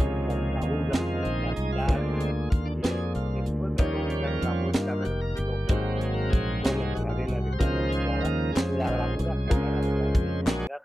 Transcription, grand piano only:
Already playing: C3 C#3 F4 G#4
0.00 C#5
0.91 C4 D#4 G#4 D#5
0.99 F4
1.88 D3 A#3 F4 G#4 C#5
1.95 D5
2.82 A#3 F4 G#4 C5
2.90 D5
3.79 D#3 A#3 D#4 G4 C#5
4.74 A#3 D#4 G4 A#4
5.69 G#2 G#3 D#4 F#4 C5
6.65 G#3 D#4 F#4 G4
6.72 G#4
7.59 C#3 G#3 C#4 F4 C5
8.55 G#3 C#4 F4 C5
9.49 C#3 G#3 C4 F4 A#4
9.56 C#4
10.45 A#2 G#3 D4 F#4 A#4

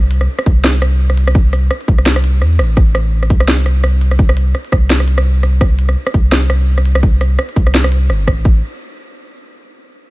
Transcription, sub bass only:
Already playing: C2
0.46 C2
1.88 C2
2.41 E2
2.59 A1
2.77 A1
3.30 C2
4.72 C2
6.14 C2
7.56 C2
8.09 G1
8.27 A1
8.45 A1

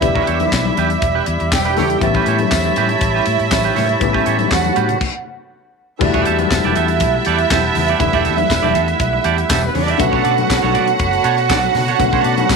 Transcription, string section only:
Already playing: E4 E5
1.52 G4 G5
2.01 E4 E5
4.51 F#4 F#5
6.01 E4 E5
9.67 B3 B4
9.74 C#4 C#5
9.82 D4 D5
9.91 E4 E5
9.99 F#4 F#5

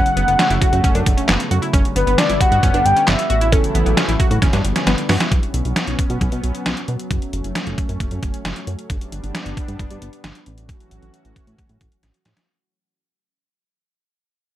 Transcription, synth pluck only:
Already playing: C#4
0.17 B3
0.28 B3
0.39 C#4
0.50 E4
0.61 F#4
0.73 F#4
0.84 C#4
0.95 D4
1.17 C#4
1.29 B3
1.51 F#4
1.62 E4
1.73 C#4
1.96 B3
2.07 B3
2.18 D4
2.29 E4
2.40 F#4
2.52 F#4
2.63 C#4
2.74 D4
2.96 C#4
3.08 B3
3.30 F#4
3.41 E4
3.52 C#4
3.75 B3
3.86 B3
3.97 C#4
4.08 E4
4.20 F#4
4.31 F#4
4.42 C#4
4.53 D4
4.76 C#4
4.87 B3
5.09 F#4
5.20 E4

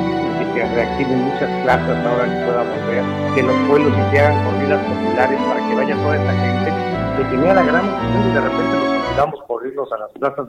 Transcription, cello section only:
Already playing: F#3
0.28 E3
0.45 G3
0.62 F#3
1.16 G3
1.34 F#3
1.69 E3
2.04 D3
2.23 F#3
2.41 E3
2.58 E3
2.75 D3
3.28 D4
3.45 C4
3.63 A3
3.79 B3
3.96 G3
4.14 A3
4.50 G3
4.84 A3
5.37 B3
5.55 A3
5.89 G3
6.23 F#3
6.59 G3
6.77 F#3
6.93 E3
7.47 C4
7.64 B3
7.82 G3
7.98 A#3
8.51 C#4
9.04 B3

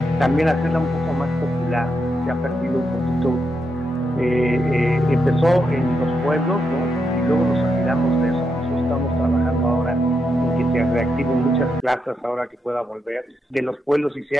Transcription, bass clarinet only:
0.04 E3
2.01 E3
2.51 F#3
3.00 E3
3.99 D#3
5.48 E3
6.96 F#3
7.94 E3
8.93 D#3
9.89 E3
11.40 D#3

